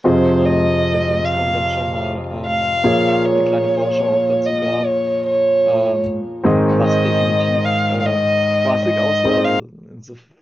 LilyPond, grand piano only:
<<
  \new Staff \with { instrumentName = "Grand piano" } { \time 4/4 \key f \minor \tempo 4 = 75 <c' f' aes' ees''>2.~ <c' f' aes' ees''>8 <bes f' aes' des''>8~ | <bes f' aes' des''>2.~ <bes f' aes' des''>8 r8 | <c' ees' aes' ees''>2.~ <c' ees' aes' ees''>8 <c' ees' aes' ees''>8 | }
  \new Staff \with { instrumentName = "Grand piano" } { \clef bass \time 4/4 \key f \minor <f, c>2.~ <f, c>8 <bes, f>8~ | <bes, f>2.~ <bes, f>8 r8 | <aes, ees>1 | }
>>